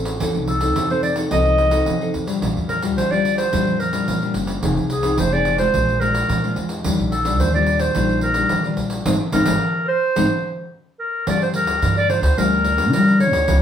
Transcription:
Already playing: upright bass A1, nylon-string guitar A2 C4 F4 A4
0.05 pandeiro
0.20 upright bass F2, nylon-string guitar F3 C4 D#4 A4, pandeiro
0.35 upright bass C2, pandeiro
0.48 clarinet A4, pandeiro
0.61 nylon-string guitar C4 D#4 A4, pandeiro
0.76 upright bass F2, nylon-string guitar C3, pandeiro
0.90 nylon-string guitar C4 D#4 A4, clarinet C5, pandeiro
1.03 clarinet D5, pandeiro
1.16 nylon-string guitar C4 D#4 A4, pandeiro
1.31 upright bass C2, nylon-string guitar F3 C4 D#4 A4, clarinet D#5, pandeiro
1.46 pandeiro
1.58 pandeiro
1.71 nylon-string guitar C4 D#4 A4, pandeiro
1.86 nylon-string guitar C3, upright bass F3, pandeiro
2.01 nylon-string guitar C4 D#4 A4, pandeiro
2.14 upright bass F2, pandeiro
2.26 nylon-string guitar G3 D4 F4, pandeiro
2.42 upright bass A#1, nylon-string guitar A#2, pandeiro
2.57 upright bass F2, pandeiro
2.69 clarinet A#4, pandeiro
2.82 nylon-string guitar G3 D4 F4, pandeiro
2.97 upright bass A#1, nylon-string guitar F3, clarinet C5, pandeiro
3.11 nylon-string guitar G3 D4 F4, clarinet D5, pandeiro
3.25 pandeiro
3.37 clarinet C5, pandeiro
3.52 upright bass F2, nylon-string guitar A#2 G3 D4 F4, pandeiro
3.67 pandeiro
3.80 clarinet A#4, pandeiro
3.93 nylon-string guitar G3 D4 F4, pandeiro
4.08 upright bass A#2, nylon-string guitar F3, pandeiro
4.22 nylon-string guitar G3 D4 F4, pandeiro
4.34 upright bass F#1, pandeiro
4.47 pandeiro
4.63 upright bass F1, nylon-string guitar F3 C4 D#4 G#4, pandeiro
4.77 upright bass C2, pandeiro
4.90 clarinet G#4, pandeiro
5.03 nylon-string guitar C4 D#4 G#4, pandeiro
5.18 upright bass F1, nylon-string guitar C3, clarinet C5, pandeiro
5.32 nylon-string guitar C4 D#4 G#4, clarinet D5, pandeiro
5.45 pandeiro
5.58 nylon-string guitar G#3 D4 F4, clarinet C5, pandeiro
5.74 upright bass A#1, nylon-string guitar A#2, pandeiro
5.88 pandeiro
6.00 nylon-string guitar G#3 D4 F4, clarinet A#4, pandeiro
6.14 pandeiro
6.29 upright bass A#2, nylon-string guitar F3, pandeiro
6.44 nylon-string guitar G#3 D4 F4, pandeiro
6.56 upright bass F2, pandeiro
6.69 pandeiro
6.84 upright bass D#2, nylon-string guitar D#3 G3 D4 F4, pandeiro
6.99 upright bass A#1, pandeiro
7.11 clarinet A4, pandeiro
7.24 nylon-string guitar G3 D4 F4, pandeiro
7.39 upright bass D#2, nylon-string guitar A#2, clarinet C5, pandeiro
7.54 nylon-string guitar G3 D4 F4, clarinet D5, pandeiro
7.66 pandeiro
7.79 clarinet C5, pandeiro
7.95 upright bass A#1, nylon-string guitar D#3 G3 D4 F4, pandeiro
8.09 pandeiro
8.21 clarinet A#4, pandeiro
8.34 nylon-string guitar G3 D4 F4, pandeiro
8.49 nylon-string guitar A#2, upright bass D#3, pandeiro
8.64 nylon-string guitar G3 D4 F4, pandeiro
8.77 upright bass A#1, pandeiro
8.90 pandeiro
9.06 upright bass G#1, nylon-string guitar G#3 C4 D#4, pandeiro
9.32 upright bass G#1, nylon-string guitar G#3 C4 D#4, clarinet A#4, pandeiro
9.45 upright bass G#1, nylon-string guitar G#3 C4 D#4, pandeiro
9.88 clarinet C5
10.16 upright bass G#1, nylon-string guitar G#3 C4 D#4, pandeiro
11.00 clarinet A#4
11.27 upright bass G2, nylon-string guitar G3, clarinet D5, pandeiro
11.42 clarinet C5, pandeiro
11.54 clarinet A#4, pandeiro
11.67 upright bass D2, pandeiro
11.82 upright bass G2, nylon-string guitar D3 D4 F4 A#4, pandeiro
11.97 clarinet D5, pandeiro
12.09 nylon-string guitar D4 F4 A#4, clarinet C5, pandeiro
12.22 upright bass D2, clarinet C5, pandeiro
12.37 upright bass D2, nylon-string guitar G3 D4 F4 A#4, clarinet A#4, pandeiro
12.53 pandeiro
12.64 nylon-string guitar D4 F4 A#4, pandeiro
12.77 nylon-string guitar D4 F4 A#4, pandeiro
12.92 nylon-string guitar D3, upright bass G3, clarinet A#4, pandeiro
13.08 pandeiro
13.19 nylon-string guitar D4 F4 A#4, clarinet C#5, pandeiro
13.33 upright bass D2, pandeiro
13.47 upright bass C#2, nylon-string guitar C#3 B3 F4 A#4, pandeiro

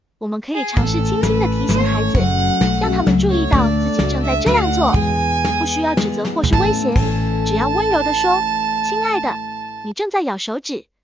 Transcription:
0.54 fiddle G#4
0.76 fingered electric bass A1, steel-string acoustic guitar A2 E3 A3 C#4 A4, fiddle A4, kick, closed hi-hat
1.22 fingered electric bass A1, steel-string acoustic guitar E3 A3 C#4 A4, fiddle B4, snare, closed hi-hat
1.68 fingered electric bass G#1, steel-string acoustic guitar E3 A3 C#4 A4, fiddle C#5, snare, closed hi-hat
2.15 fingered electric bass F#1, steel-string acoustic guitar F#2 C#3 F#3 A3 C#4 F#4, fiddle F#5, kick, closed hi-hat
2.60 fingered electric bass B1, steel-string acoustic guitar F#3 A3 C#4 F#4, snare, closed hi-hat
2.83 steel-string acoustic guitar F#3 A3 C#4 F#4
3.06 fingered electric bass C#2, steel-string acoustic guitar F#3 A3 C#4 F#4, snare, closed hi-hat
3.29 steel-string acoustic guitar F#3 A3 C#4 F#4, fiddle C#5
3.53 fingered electric bass D2, steel-string acoustic guitar D3 A3 D4 F#4, fiddle D5, kick, closed hi-hat
3.99 fingered electric bass C#2, steel-string acoustic guitar A3 D4 F#4, snare, closed hi-hat
4.22 fiddle E5
4.45 fingered electric bass D2, steel-string acoustic guitar D3 A3 D4 F#4, fiddle F#5, snare, closed hi-hat
4.94 steel-string acoustic guitar E2 B2 E3 G#3 B3 G#4, fingered electric bass E2, fiddle G#5, kick, closed hi-hat
5.44 steel-string acoustic guitar E3 G#3 B3 G#4, snare, closed hi-hat
5.97 steel-string acoustic guitar E3 G#3 B3 G#4, snare, closed hi-hat
6.24 steel-string acoustic guitar E3 G#3 B3 G#4, snare
6.43 floor tom
6.50 fingered electric bass A1, steel-string acoustic guitar A2, fiddle A5, kick, snare
6.54 steel-string acoustic guitar E3 A3
6.60 steel-string acoustic guitar C#4 A4
6.92 fingered electric bass A1, steel-string acoustic guitar A2 E3, fiddle A5, kick, crash
6.99 steel-string acoustic guitar A3 C#4
7.05 steel-string acoustic guitar A4

